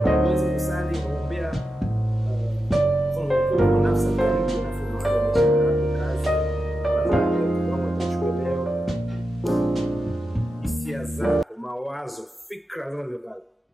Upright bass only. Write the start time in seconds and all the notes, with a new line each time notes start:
0.05 D2
1.53 C2
1.82 A1
2.70 F#1
3.58 G1
5.35 D2
7.11 F2
8.88 A#1
10.06 F2
10.35 A#2
10.64 D#2